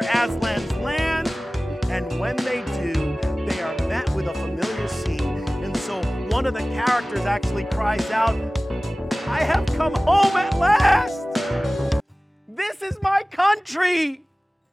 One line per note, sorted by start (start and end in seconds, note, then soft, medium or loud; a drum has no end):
0.00 0.68 E4 medium
0.00 0.68 F#4 medium
0.00 0.72 A#4 medium
0.00 0.69 C#5 medium
0.00 0.43 E5 loud
0.00 muted clean electric guitar stroke soft
0.00 snare medium
0.14 0.34 E4 medium
0.14 0.29 A#4 medium
0.14 0.28 C#5 medium
0.14 snare loud
0.29 0.39 E1 loud
0.29 muted clean electric guitar stroke soft
0.42 0.53 E1 loud
0.42 muted clean electric guitar stroke soft
0.42 snare loud
0.57 0.67 D#1 medium
0.57 0.69 E4 medium
0.57 0.70 A#4 medium
0.57 0.71 C#5 medium
0.57 snare loud
0.69 0.91 E1 loud
0.69 0.90 D4 medium
0.69 2.90 F#4 medium
0.69 2.90 G4 medium
0.69 0.85 G4 medium
0.69 2.91 B4 medium
0.69 0.84 B4 medium
0.69 2.91 D5 medium
0.69 kick loud
0.69 closed hi-hat medium
0.85 muted clean electric guitar stroke soft
0.98 1.31 E1 medium
0.98 1.13 D4 medium
0.98 1.12 G4 medium
0.98 1.12 B4 medium
0.98 kick medium
0.98 closed hi-hat medium
1.13 1.25 D4 medium
1.13 1.26 G4 medium
1.13 1.26 B4 medium
1.26 muted clean electric guitar stroke soft
1.26 snare loud
1.26 clap medium
1.26 closed hi-hat loud
1.41 muted clean electric guitar stroke soft
1.54 1.75 G1 medium
1.54 1.69 D4 medium
1.54 1.68 G4 medium
1.54 1.68 B4 medium
1.54 kick medium
1.54 closed hi-hat medium
1.69 1.81 D4 soft
1.69 1.82 G4 soft
1.69 1.82 B4 medium
1.82 2.03 B1 medium
1.82 muted clean electric guitar stroke soft
1.82 kick loud
1.82 closed hi-hat medium
1.97 muted clean electric guitar stroke soft
2.10 2.32 B1 medium
2.10 2.25 D4 medium
2.10 2.25 G4 medium
2.10 2.24 B4 medium
2.10 closed hi-hat medium
2.25 2.37 D4 soft
2.25 2.38 G4 soft
2.25 2.38 B4 medium
2.38 muted clean electric guitar stroke soft
2.38 snare loud
2.38 clap loud
2.38 closed hi-hat medium
2.53 2.65 D4 soft
2.53 2.66 G4 soft
2.53 2.67 B4 soft
2.66 2.88 C#2 medium
2.66 2.87 D4 medium
2.66 2.81 G4 loud
2.66 2.81 C#5 medium
2.66 closed hi-hat medium
2.81 muted clean electric guitar stroke soft
2.94 3.16 D2 loud
2.94 5.14 E4 medium
2.94 3.20 F#4 medium
2.94 5.15 F#4 medium
2.94 3.21 A4 medium
2.94 5.15 A4 medium
2.94 3.21 C#5 medium
2.94 5.15 C#5 medium
2.94 kick loud
2.94 closed hi-hat medium
3.22 3.55 D2 loud
3.22 muted clean electric guitar stroke soft
3.22 kick medium
3.22 closed hi-hat medium
3.37 3.49 F#4 medium
3.37 3.50 A4 medium
3.37 3.50 C#5 medium
3.50 muted clean electric guitar stroke soft
3.50 snare medium
3.50 clap medium
3.50 closed hi-hat medium
3.65 3.77 F#4 medium
3.65 3.78 A4 medium
3.65 3.79 D5 medium
3.78 4.00 E2 medium
3.78 3.95 F#4 medium
3.78 3.93 A4 medium
3.78 3.92 C#5 medium
3.78 kick medium
3.78 closed hi-hat medium
3.94 muted clean electric guitar stroke soft
4.07 4.28 D2 loud
4.07 muted clean electric guitar stroke soft
4.07 kick loud
4.07 closed hi-hat medium
4.21 4.33 F#4 medium
4.21 4.34 A4 medium
4.21 4.35 C#5 medium
4.35 4.56 C#2 medium
4.35 4.51 F#4 medium
4.35 4.49 A4 medium
4.35 4.48 C#5 medium
4.35 closed hi-hat medium
4.50 muted clean electric guitar stroke soft
4.63 muted clean electric guitar stroke soft
4.63 snare loud
4.63 clap loud
4.63 closed hi-hat medium
4.77 4.88 A1 medium
4.77 4.89 F#4 medium
4.77 4.90 A4 medium
4.77 4.90 C#5 medium
4.90 5.02 F1 medium
4.90 5.07 F#4 medium
4.90 5.05 A4 medium
4.90 5.04 C#5 medium
4.90 closed hi-hat medium
5.06 5.16 F#1 medium
5.06 muted clean electric guitar stroke soft
5.06 kick medium
5.18 5.40 G1 loud
5.18 7.39 D4 medium
5.18 5.39 D4 medium
5.18 7.39 F#4 medium
5.18 5.33 F#4 medium
5.18 7.39 A4 medium
5.18 5.33 B4 medium
5.18 7.40 B4 medium
5.18 kick loud
5.18 closed hi-hat medium
5.34 muted clean electric guitar stroke soft
5.47 5.79 G1 loud
5.47 5.62 D4 medium
5.47 5.61 F#4 medium
5.47 5.60 B4 medium
5.47 kick medium
5.47 closed hi-hat medium
5.62 5.74 D4 medium
5.62 5.74 F#4 medium
5.62 5.75 B4 medium
5.75 muted clean electric guitar stroke soft
5.75 snare loud
5.75 clap medium
5.75 closed hi-hat medium
5.90 muted clean electric guitar stroke soft
6.03 6.24 B1 medium
6.03 6.18 D4 medium
6.03 6.17 F#4 medium
6.03 6.17 B4 medium
6.03 kick medium
6.03 closed hi-hat medium
6.18 6.30 D4 medium
6.18 6.30 F#4 medium
6.18 6.31 B4 medium
6.31 6.52 D2 loud
6.31 muted clean electric guitar stroke soft
6.31 kick loud
6.31 closed hi-hat loud
6.46 muted clean electric guitar stroke soft
6.59 6.80 D2 medium
6.59 6.74 D4 medium
6.59 6.73 F#4 medium
6.59 6.73 B4 medium
6.59 closed hi-hat medium
6.74 6.86 D4 medium
6.74 6.86 F#4 soft
6.74 6.87 B4 medium
6.87 muted clean electric guitar stroke soft
6.87 snare loud
6.87 clap loud
6.87 closed hi-hat medium
7.02 7.14 D4 medium
7.02 7.15 F#4 medium
7.02 7.16 B4 medium
7.15 7.36 A#1 medium
7.15 7.35 D4 medium
7.15 7.30 F#4 medium
7.15 7.30 C#5 medium
7.15 closed hi-hat medium
7.30 muted clean electric guitar stroke medium
7.42 7.64 B1 medium
7.42 9.63 D4 medium
7.42 7.69 D4 medium
7.42 9.63 F#4 medium
7.42 9.64 A4 medium
7.42 7.70 A4 medium
7.42 7.70 B4 medium
7.42 9.64 C#5 medium
7.42 kick loud
7.42 closed hi-hat medium
7.72 8.04 B1 loud
7.72 muted clean electric guitar stroke soft
7.72 kick medium
7.72 closed hi-hat medium
7.86 7.98 D4 medium
7.86 7.99 A4 medium
7.86 7.99 B4 medium
7.99 muted clean electric guitar stroke soft
7.99 snare loud
7.99 clap medium
7.99 closed hi-hat medium
8.14 8.26 D4 medium
8.14 8.27 A4 medium
8.14 8.28 C#5 medium
8.27 8.48 D2 medium
8.27 8.43 D4 medium
8.27 8.42 A4 medium
8.27 8.41 B4 medium
8.27 kick medium
8.27 closed hi-hat medium
8.42 muted clean electric guitar stroke soft
8.55 muted clean electric guitar stroke soft
8.55 kick loud
8.55 closed hi-hat loud
8.70 8.80 B1 medium
8.70 8.82 D4 medium
8.70 8.83 A4 medium
8.70 8.83 B4 medium
8.83 8.95 A1 medium
8.83 9.00 D4 medium
8.83 8.98 A4 medium
8.83 8.97 B4 medium
8.83 closed hi-hat medium
8.98 9.08 E1 medium
8.98 muted clean electric guitar stroke soft
9.11 9.32 D4 medium
9.11 9.26 A4 medium
9.11 9.25 B4 medium
9.11 snare loud
9.11 clap loud
9.11 closed hi-hat medium
9.26 9.36 C#2 medium
9.26 muted clean electric guitar stroke soft
9.39 9.51 D2 medium
9.39 muted clean electric guitar stroke soft
9.39 closed hi-hat medium
9.54 9.64 D#2 medium
9.54 9.70 D4 soft
9.54 9.69 A4 medium
9.54 9.69 B4 medium
9.54 kick medium
9.67 9.89 E1 loud
9.67 11.87 D4 medium
9.67 11.88 E4 medium
9.67 11.88 G4 medium
9.67 11.88 B4 medium
9.67 kick loud
9.67 closed hi-hat loud
9.96 10.17 E1 loud
9.96 10.22 G5 loud
9.96 kick medium
9.96 closed hi-hat medium
10.24 10.76 G5 loud
10.24 snare loud
10.24 clap medium
10.24 closed hi-hat loud
10.52 10.73 G1 medium
10.52 kick medium
10.52 closed hi-hat medium
10.79 11.01 G1 loud
10.79 11.09 F#5 loud
10.79 kick loud
10.79 closed hi-hat loud
11.07 11.37 E5 loud
11.07 closed hi-hat medium
11.36 11.65 D5 loud
11.36 snare loud
11.36 clap loud
11.36 closed hi-hat loud
11.50 11.60 B1 medium
11.64 11.75 C2 loud
11.64 12.00 C#5 loud
11.64 open hi-hat medium
11.79 11.88 C#2 medium
11.91 12.00 D2 loud
11.91 12.00 E4 medium
11.91 12.00 F#4 medium
11.91 12.00 A4 medium
11.91 12.00 C#5 medium
11.91 kick loud
11.91 closed hi-hat medium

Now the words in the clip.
Aslan's land. And when they do, they are met with a familiar scene. And so, one of the characters actually cries out, I have come home at last. This is my country.